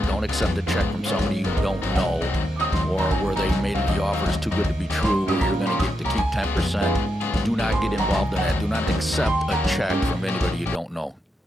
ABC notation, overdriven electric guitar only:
X:1
M:4/4
L:1/8
Q:"Swing" 1/4=156
K:Abmix
V:1 name="Overdriven electric guitar"
[D,A,_CF] [D,A,CF] z [D,A,CF] z [D,A,CF] z [D,A,CF] | z [A,,G,CE] z [A,,G,CE] z [A,,G,CE] z [A,,G,CE] | z [A,,G,CE] z [A,,G,CE] z [A,,G,CE] z [A,,G,CE] | z [E,B,D=G] z [E,B,DG] z [E,B,DG] z [E,B,DG] |
z [D,_CFA] z [D,CFA] z [D,CFA] z [D,CFA] | z [A,,G,CE] z [A,,G,CE] z [A,,G,CE] z [A,,G,CE] | z [E,B,D=G] z [E,B,DG] z [E,B,DG] z [E,B,DG] |]